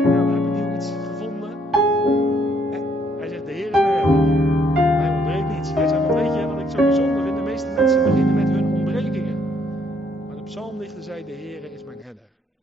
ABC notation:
X:1
M:4/4
L:1/8
Q:"Swing" 1/4=60
K:Ab
V:1 name="Upright piano"
d2 z [Aa]4 [Gg]- | [Gg] [Ff]2 [Ee] [B,B] [Dd]2 [Cc]- | [Cc]8 |]
V:2 name="Upright piano" clef=bass
[B,,F,A,D]4 [A,B,D]4 | [E,,D,E,G,]8 | [A,,E,_G,C]8 |]